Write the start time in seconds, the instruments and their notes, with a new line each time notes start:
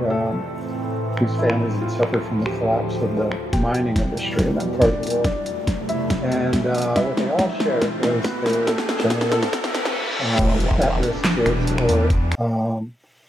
0.10 ambient pad A2 E3 C4, felt piano A4
1.17 finger snap
1.39 felt piano E4
1.50 finger snap
1.81 ambient pad D2 F3, felt piano F4
2.03 finger snap
2.14 finger snap
2.46 felt piano G4, finger snap
3.32 finger snap
3.53 ambient pad E2 B2 G3, felt piano G4 G5, kick, snare, closed hi-hat, riser
3.74 closed hi-hat
3.96 kick, snare, closed hi-hat
4.17 closed hi-hat
4.39 kick, snare, closed hi-hat
4.60 closed hi-hat
4.82 felt piano D4 D5, kick, snare, closed hi-hat
5.03 closed hi-hat
5.07 closed hi-hat
5.10 closed hi-hat
5.24 ambient pad F2 C3 A3, felt piano D4 D5, kick, snare, closed hi-hat
5.46 closed hi-hat
5.67 kick, snare, closed hi-hat
5.89 felt piano E4 E5, closed hi-hat
6.10 kick, snare, closed hi-hat
6.32 closed hi-hat
6.53 kick, snare, closed hi-hat
6.75 closed hi-hat
6.78 closed hi-hat
6.82 closed hi-hat
6.96 ambient pad A2 E3 C4, felt piano E4 E5, kick, snare, closed hi-hat
7.17 snare, closed hi-hat
7.39 kick, snare, closed hi-hat
7.60 snare, closed hi-hat
7.82 kick, snare, closed hi-hat
8.03 snare, closed hi-hat
8.24 felt piano B3 B4, kick, snare, closed hi-hat
8.46 snare, closed hi-hat
8.50 closed hi-hat
8.53 closed hi-hat
8.67 ambient pad D2 F3, felt piano A3 A4, kick, snare, closed hi-hat
8.78 snare
8.89 snare, closed hi-hat
9.00 snare, closed hi-hat
9.10 kick, snare, closed hi-hat
9.21 snare
9.32 felt piano A3 A4, snare, closed hi-hat
9.43 snare
9.53 kick, snare, closed hi-hat, reverse cymbal
9.64 snare
9.75 snare, closed hi-hat
9.85 snare
10.39 wobble bass E1, ambient pad E3 D4 G4, kick, closed hi-hat, crash, impact
10.60 closed hi-hat
10.71 kick
10.82 closed hi-hat
11.03 open hi-hat
11.24 snare, clap, closed hi-hat
11.46 wobble bass E1, finger snap, closed hi-hat
11.67 closed hi-hat
11.78 finger snap
11.89 wobble bass E2, open hi-hat
12.10 kick, closed hi-hat
12.32 finger snap, closed hi-hat